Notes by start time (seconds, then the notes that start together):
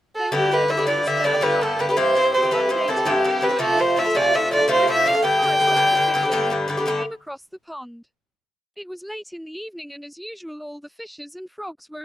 0.15 A4
0.32 G2 D3 B3 G4
0.51 G2 D3 B3 G4 B4
0.68 G2 D3 B3 G4 E5
0.77 D3 B3 G4
0.87 G2 D3 B3 G4 D5
1.06 G2 D3 B3 G4 E5
1.24 G2 D3 B3 G4 D5
1.33 D3 B3 G4
1.41 G2 D3 B3 G4 B4
1.61 G2 D3 B3 G4 A4
1.79 G2 D3 B3 G4 B4
1.89 D3 B3 G4 B4
1.97 G2 E3 C4 G4 C5
2.15 G2 E3 C4 G4
2.34 G2 E3 C4 G4 C5
2.43 E3 C4 G4
2.51 G2 E3 C4 G4 B4
2.69 G2 E3 C4 G4 C5
2.88 G2 E3 C4 G4 A4
2.96 E3 C4 G4
3.05 G2 E3 C4 G4
3.24 G2 E3 C4 G4
3.41 G2 E3 C4 G4 B4
3.49 E3 C4 G4
3.59 C3 F3 A3 F4 A4
3.77 C3 F3 A3 F4 C5
3.96 C3 F3 A3 F4 E5
4.05 F3 A3 F4
4.15 C3 F3 A3 F4 D5
4.34 C3 F3 A3 F4 E5
4.51 C3 F3 A3 F4 D5
4.59 F3 A3 F4
4.68 C3 F3 A3 F4 C5
4.87 C3 F3 A3 F4 E5
5.05 C3 F3 A3 F4 F5
5.13 F3 A3 F4
5.23 G2 D3 B3 G4 G5
5.42 G2 D3 B3 G4
5.59 G2 D3 B3 G4
5.67 D3 B3 G4
5.77 G2 D3 B3 G4
5.95 G2 D3 B3 G4
6.14 G2 D3 B3 G4
6.23 D3 B3 G4
6.32 G2 D3 B3 G4
6.50 G2 D3 B3 G4
6.68 G2 D3 B3 G4
6.77 D3 B3 G4
6.86 G2 D3 B3 G4